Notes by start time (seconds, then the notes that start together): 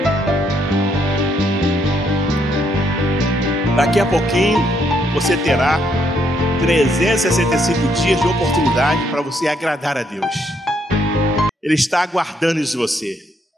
0.03 G1 G2 G3 D4 G4 B4 E5, tambourine
0.26 G1 G3 D4 F4 G4 B4 D5, tambourine
0.47 G1 G3 D4 G4 B4, tambourine
0.51 B3
0.70 G2 D4 G4 B4, tambourine
0.93 G1 G3 B3 D4 G4 B4
1.15 G3 D4 G4 B4, tambourine
1.38 G2 G3 D4 G4 B4, tambourine
1.61 F2 B3 D4 G4 B4, tambourine
1.83 G1 G2 G3 D4 G4 B4, tambourine
2.06 G1 G3 D4 G4 B4
2.28 D2 G3 B3 D4 G4 B4, tambourine
2.51 G4 B4, tambourine
2.55 D4
2.74 G1 G3 B3 D4 G4 B4
2.98 G1 G3 D4 G4 B4
3.18 B1 G3 D4 G4 B4, tambourine
3.42 B3 G4 B4, tambourine
3.46 D4
3.64 A#1 A#2 F3 A#3 D4 F4 A#4
3.86 A#1 D3 A#4 F5
3.91 A#3 D4
4.09 A#1 A#3 D4 F4 A#4
4.32 A#1 A#3 D4 F4 A#4
4.55 A#1 A#2 F3 A#3 D4 F4 A#4 A#5
4.79 F1 A#3 D4 F4 A#4
4.91 A5
5.00 A#1 D3 A#3 D4 F4 A#4
5.23 A#3 D4 F4 A#4 G5
5.45 F1 F2 F3 A3 C4 F4 A4 F5
5.69 F1 F3 C4 F4 A4
5.92 F1 A3 C4 F4
5.97 A4
6.15 F1 C4 F4 A4
6.38 F1 F3 A3 C4 F4 A4
6.61 C2 C4 F4 A4
6.84 B1 F3 A3 C4 F4 A4
7.06 A3 C4 F4 A4
7.29 A#1 A#2 F3 A#3 D4 F4 A#4
7.51 A#1 D3 A#3 D4 F4 A#4 F5
7.73 A#1 A#3 D4 F4 A#4, tambourine
7.96 A#1 A#3 D4 F4 A#4
8.21 A#1 A#2 F3 A#3 D4 F4 A#4 A#5
8.42 F1 D4 F4 A#4
8.47 A#3
8.53 A5
8.65 A1 D3 A#3 D4 F4 A#4 A#5, tambourine
8.87 A#3 D4 F4 A#4 B5
10.22 G5
10.67 G#5
10.90 G#1 G#2 D#3 G#3 C4 D#4 G#4 C5
11.14 G#1 D#4 G#4 C5
11.35 G#1 G#3 D#4 G#4 C5 C6